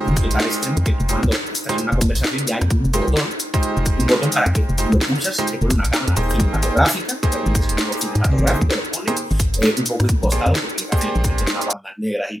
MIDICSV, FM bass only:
0, 0, Header, 1, 2, 480
1, 0, Start_track
1, 0, Tempo, 461538
1, 892, Time_signature, 4, 2, 24, 8
1, 12198, End_track
2, 0, Start_track
2, 0, Title_t, "FM bass"
2, 0, Program_c, 0, 39
2, 77, Note_on_c, 0, 29, 95
2, 318, Note_on_c, 0, 36, 104
2, 333, Note_off_c, 0, 29, 0
2, 389, Note_off_c, 0, 36, 0
2, 799, Note_on_c, 0, 41, 86
2, 869, Note_off_c, 0, 41, 0
2, 1038, Note_on_c, 0, 29, 103
2, 1207, Note_off_c, 0, 29, 0
2, 1279, Note_on_c, 0, 36, 109
2, 1350, Note_off_c, 0, 36, 0
2, 1997, Note_on_c, 0, 29, 90
2, 2238, Note_on_c, 0, 36, 102
2, 2254, Note_off_c, 0, 29, 0
2, 2309, Note_off_c, 0, 36, 0
2, 2718, Note_on_c, 0, 41, 86
2, 2789, Note_off_c, 0, 41, 0
2, 2958, Note_on_c, 0, 29, 99
2, 3126, Note_off_c, 0, 29, 0
2, 3197, Note_on_c, 0, 36, 102
2, 3269, Note_off_c, 0, 36, 0
2, 3918, Note_on_c, 0, 29, 90
2, 4158, Note_on_c, 0, 36, 99
2, 4174, Note_off_c, 0, 29, 0
2, 4229, Note_off_c, 0, 36, 0
2, 4638, Note_on_c, 0, 41, 82
2, 4709, Note_off_c, 0, 41, 0
2, 4878, Note_on_c, 0, 29, 99
2, 5046, Note_off_c, 0, 29, 0
2, 5119, Note_on_c, 0, 36, 105
2, 5190, Note_off_c, 0, 36, 0
2, 5837, Note_on_c, 0, 29, 87
2, 6078, Note_on_c, 0, 36, 103
2, 6094, Note_off_c, 0, 29, 0
2, 6149, Note_off_c, 0, 36, 0
2, 6318, Note_on_c, 0, 41, 88
2, 6389, Note_off_c, 0, 41, 0
2, 6412, Note_on_c, 0, 27, 100
2, 6559, Note_on_c, 0, 32, 102
2, 6574, Note_off_c, 0, 27, 0
2, 6727, Note_off_c, 0, 32, 0
2, 6798, Note_on_c, 0, 32, 100
2, 6967, Note_off_c, 0, 32, 0
2, 7038, Note_on_c, 0, 39, 99
2, 7109, Note_off_c, 0, 39, 0
2, 7758, Note_on_c, 0, 32, 91
2, 7998, Note_on_c, 0, 27, 101
2, 8014, Note_off_c, 0, 32, 0
2, 8069, Note_off_c, 0, 27, 0
2, 8478, Note_on_c, 0, 44, 82
2, 8549, Note_off_c, 0, 44, 0
2, 8718, Note_on_c, 0, 32, 104
2, 8887, Note_off_c, 0, 32, 0
2, 8958, Note_on_c, 0, 39, 104
2, 9029, Note_off_c, 0, 39, 0
2, 9679, Note_on_c, 0, 32, 91
2, 9919, Note_on_c, 0, 27, 107
2, 9935, Note_off_c, 0, 32, 0
2, 9990, Note_off_c, 0, 27, 0
2, 10398, Note_on_c, 0, 44, 88
2, 10469, Note_off_c, 0, 44, 0
2, 10638, Note_on_c, 0, 34, 98
2, 10806, Note_off_c, 0, 34, 0
2, 10877, Note_on_c, 0, 41, 104
2, 10949, Note_off_c, 0, 41, 0
2, 11600, Note_on_c, 0, 34, 86
2, 11838, Note_on_c, 0, 29, 100
2, 11854, Note_off_c, 0, 34, 0
2, 11909, Note_off_c, 0, 29, 0
2, 12198, End_track
0, 0, End_of_file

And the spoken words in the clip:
punto, tal extremo, que tú cuando estás en una conversación ya hay un botón un botón para que lo pulsas, se pone una cámara cinematográfica, realmente es un modo cinematográfico, lo pone, eh, un poco impostado, porque lo que hacen es que meten una banda negra y